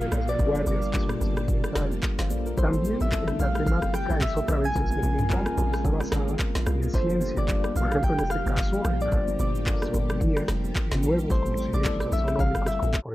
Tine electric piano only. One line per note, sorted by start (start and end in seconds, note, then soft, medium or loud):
0.00 0.38 G3 medium
0.00 0.39 A#3 medium
0.00 0.39 D4 medium
0.00 0.40 F4 medium
0.00 0.95 G4 medium
0.00 2.31 A4 medium
0.38 0.84 G3 medium
0.38 0.85 A#3 medium
0.38 0.85 D4 medium
0.38 0.85 F4 medium
0.38 0.85 A#4 medium
0.93 1.82 G3 medium
0.93 1.82 A#3 medium
0.93 1.82 D4 medium
0.93 1.82 F4 medium
0.93 1.83 G4 medium
2.19 2.30 C5 medium
2.19 2.30 F5 medium
2.30 2.46 A4 medium
2.30 2.45 D5 medium
2.46 2.72 F4 medium
2.46 2.72 A#4 medium
2.57 3.02 G3 medium
2.57 3.03 A3 medium
2.57 3.03 C4 medium
2.57 3.03 E4 medium
2.57 3.04 A4 medium
3.11 4.00 G3 medium
3.11 4.00 B3 medium
3.11 4.00 C4 medium
3.11 4.01 E4 medium
3.11 4.01 A4 medium
4.75 5.21 G#3 medium
4.75 5.21 C4 medium
4.75 5.21 C#4 medium
4.75 5.22 F4 medium
4.75 5.22 A#4 medium
5.29 6.18 G#3 medium
5.29 6.18 C4 medium
5.29 6.18 C#4 medium
5.29 6.19 F4 medium
5.29 6.19 A#4 loud
6.93 7.39 G3 medium
6.93 7.39 A#3 medium
6.93 7.39 D4 medium
6.93 7.40 F4 medium
6.93 7.40 A4 medium
7.47 8.36 G3 medium
7.47 8.36 A#3 medium
7.47 8.37 D4 medium
7.47 8.37 F4 medium
7.47 8.37 G4 medium
9.11 9.57 G3 medium
9.11 9.57 A#3 medium
9.11 9.58 D4 medium
9.11 9.58 F4 medium
9.11 9.58 C5 medium
9.66 10.54 G3 medium
9.66 10.55 A#3 medium
9.66 10.55 D4 medium
9.66 10.55 F4 medium
9.66 9.75 A4 medium
9.74 10.59 A#4 medium
11.29 11.75 G3 medium
11.29 11.75 A3 medium
11.29 11.76 C4 medium
11.29 11.76 E4 medium
11.29 11.76 A4 medium
11.84 12.72 G3 medium
11.84 12.73 B3 medium
11.84 12.73 C4 medium
11.84 12.73 E4 medium
11.84 12.74 A4 medium